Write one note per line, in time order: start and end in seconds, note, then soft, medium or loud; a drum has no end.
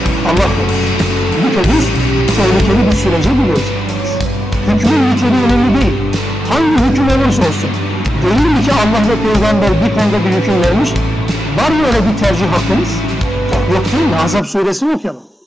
0.00 0.34 A1 loud
0.00 0.36 E3 medium
0.00 0.37 G3 medium
0.00 0.37 C#4 medium
0.00 0.38 E4 medium
0.00 0.42 B4 medium
0.06 kick medium
0.06 crash medium
0.36 0.97 F#1 medium
0.36 0.99 F#3 medium
0.36 1.01 A3 loud
0.36 1.02 C#4 loud
0.36 1.02 F#4 loud
0.36 kick loud
0.36 crash medium
0.41 1.02 A4 loud
0.68 crash medium
0.85 snare soft
0.99 1.31 F#1 loud
0.99 1.63 F#3 medium
0.99 1.35 A3 medium
0.99 1.33 C#4 medium
0.99 1.68 A4 loud
0.99 snare loud
0.99 crash medium
1.04 1.31 F#4 medium
1.32 1.65 A3 medium
1.32 1.64 C#4 medium
1.32 1.63 F#4 medium
1.32 crash medium
1.63 1.95 A1 loud
1.63 2.28 A2 loud
1.63 2.26 E3 loud
1.63 1.97 G3 loud
1.63 1.96 C#4 loud
1.63 1.94 E4 loud
1.63 1.97 G4 medium
1.63 kick loud
1.63 crash loud
1.81 snare soft
1.95 2.26 B1 medium
1.95 2.27 G3 medium
1.95 2.28 C#4 medium
1.95 2.29 E4 medium
1.95 crash medium
2.03 2.35 G4 medium
2.27 2.57 A1 medium
2.27 2.90 E3 medium
2.27 2.91 G3 medium
2.27 2.91 C#4 medium
2.27 2.92 E4 loud
2.27 snare loud
2.27 crash medium
2.34 2.68 A4 loud
2.59 2.89 G1 medium
2.59 kick medium
2.59 crash medium
2.66 3.28 B4 loud
2.91 3.23 G1 medium
2.91 5.48 G2 medium
2.91 3.56 D3 loud
2.91 3.27 G3 medium
2.91 3.25 B3 loud
2.91 3.23 D4 medium
2.91 kick loud
2.91 crash medium
3.24 4.22 G1 medium
3.24 3.58 G3 medium
3.24 3.59 B3 medium
3.24 3.60 D4 medium
3.24 kick medium
3.24 closed hi-hat medium
3.29 3.94 B4 loud
3.56 4.83 D3 medium
3.56 4.55 G3 medium
3.56 4.53 B3 medium
3.56 snare loud
3.56 closed hi-hat medium
3.60 4.52 D4 medium
3.89 closed hi-hat medium
3.93 4.26 C#5 loud
4.20 4.51 G2 medium
4.20 kick medium
4.20 closed hi-hat loud
4.25 4.87 B4 loud
4.52 4.83 G1 medium
4.52 4.85 G3 medium
4.52 4.85 B3 medium
4.52 4.88 D4 medium
4.52 kick medium
4.52 closed hi-hat medium
4.85 5.46 G2 medium
4.85 5.48 D3 medium
4.85 5.19 G3 medium
4.85 5.17 B3 medium
4.85 5.16 D4 medium
4.85 5.21 A4 loud
4.85 snare loud
4.85 closed hi-hat medium
5.16 5.50 G3 medium
5.16 5.50 B3 medium
5.16 5.51 D4 medium
5.16 5.83 G4 loud
5.16 closed hi-hat medium
5.35 snare soft
5.48 5.80 G1 loud
5.48 6.13 G2 loud
5.48 6.11 D3 medium
5.48 5.84 G3 medium
5.48 5.81 B3 loud
5.48 5.80 D4 medium
5.48 kick loud
5.48 closed hi-hat medium
5.81 6.79 G1 medium
5.81 6.14 G3 medium
5.81 6.14 B3 medium
5.81 6.16 D4 medium
5.81 6.17 G4 medium
5.81 kick medium
5.81 closed hi-hat medium
6.13 7.41 D3 medium
6.13 7.13 G3 medium
6.13 7.10 B3 medium
6.13 7.09 D4 medium
6.13 6.83 A4 loud
6.13 snare loud
6.13 closed hi-hat medium
6.45 closed hi-hat medium
6.78 7.08 G2 loud
6.78 7.76 B4 medium
6.78 kick loud
6.78 closed hi-hat medium
7.10 7.41 G1 medium
7.10 7.44 G3 medium
7.10 7.44 B3 medium
7.10 7.46 D4 medium
7.10 kick medium
7.10 closed hi-hat medium
7.41 8.02 G2 medium
7.41 8.05 D3 medium
7.41 7.78 G3 medium
7.41 7.75 B3 medium
7.41 snare loud
7.41 closed hi-hat medium
7.46 7.74 D4 medium
7.74 8.06 B3 medium
7.74 8.10 D4 medium
7.74 closed hi-hat medium
7.78 8.08 G3 medium
8.05 8.36 A1 loud
8.05 8.75 A2 medium
8.05 8.70 E3 medium
8.05 8.41 G3 medium
8.05 kick loud
8.05 closed hi-hat medium
8.09 8.39 C#4 loud
8.09 8.38 E4 loud
8.38 9.35 A1 medium
8.38 8.71 G3 medium
8.38 8.72 C#4 medium
8.38 8.74 E4 medium
8.38 kick medium
8.38 closed hi-hat medium
8.56 snare soft
8.70 9.98 E3 medium
8.70 9.70 G3 medium
8.70 9.68 C#4 medium
8.70 9.66 E4 medium
8.70 snare loud
8.70 closed hi-hat medium
9.03 9.36 A4 medium
9.03 closed hi-hat medium
9.35 9.65 A2 medium
9.35 10.02 C#5 loud
9.35 kick medium
9.35 closed hi-hat medium
9.67 9.98 A1 medium
9.67 10.00 G3 medium
9.67 10.01 C#4 medium
9.67 10.02 E4 medium
9.67 kick medium
9.67 closed hi-hat medium
9.99 10.60 A2 medium
9.99 10.64 E3 medium
9.99 10.35 G3 medium
9.99 10.33 C#4 medium
9.99 10.31 E4 loud
9.99 10.32 B4 loud
9.99 snare loud
9.99 closed hi-hat medium
10.32 10.65 G3 medium
10.32 10.66 C#4 medium
10.32 10.66 E4 medium
10.32 10.66 B4 medium
10.32 closed hi-hat medium
10.49 snare soft
10.63 10.94 A1 medium
10.63 11.29 A2 medium
10.63 11.27 E3 medium
10.63 10.98 G3 medium
10.63 10.96 C#4 medium
10.63 11.61 A4 medium
10.63 kick loud
10.63 closed hi-hat medium
10.67 10.94 E4 loud
10.95 11.92 A1 medium
10.95 11.29 G3 medium
10.95 11.29 C#4 medium
10.95 11.30 E4 medium
10.95 kick medium
10.95 closed hi-hat medium
11.28 12.55 E3 medium
11.28 12.27 G3 medium
11.28 12.25 C#4 medium
11.28 12.23 E4 medium
11.28 snare loud
11.28 closed hi-hat medium
11.59 closed hi-hat medium
11.92 12.23 A2 medium
11.92 kick medium
11.92 closed hi-hat loud
12.23 12.55 A1 medium
12.23 12.57 G3 medium
12.23 12.57 C#4 medium
12.23 12.58 E4 medium
12.23 kick medium
12.23 closed hi-hat medium
12.56 13.17 A1 medium
12.56 13.19 E3 medium
12.56 12.92 G3 medium
12.56 12.90 C#4 medium
12.56 12.88 E4 medium
12.56 snare loud
12.56 closed hi-hat medium
12.89 13.22 G3 medium
12.89 13.20 C#4 medium
12.89 13.19 E4 medium
12.89 closed hi-hat medium
13.07 snare soft
13.21 13.52 G1 medium
13.21 14.40 G2 medium
13.21 13.83 D3 medium
13.21 13.56 G3 medium
13.21 13.54 B3 medium
13.21 13.52 D4 loud
13.21 14.15 B4 loud
13.21 kick loud
13.21 closed hi-hat medium
13.52 14.40 G1 medium
13.52 13.85 G3 medium
13.52 13.87 B3 medium
13.52 13.87 D4 medium
13.52 kick medium
13.52 closed hi-hat medium
13.70 snare soft
13.84 14.40 D3 medium
13.84 14.40 G3 medium
13.84 14.40 B3 medium
13.84 14.40 D4 medium
13.84 snare loud
13.84 closed hi-hat medium
14.18 closed hi-hat medium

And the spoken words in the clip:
Allah korusun. Düpedüz tehlikeli bir sürece giriyoruz bakınız. Hükmün niteliği önemli değil. Hangi hüküm olursa olsun. Değil mi ki Allah ve peygamber bir konuda bir hüküm vermiş? Var mı öyle bir tercih hakkımız? Yok değil mi? Azap suresini okuyalım.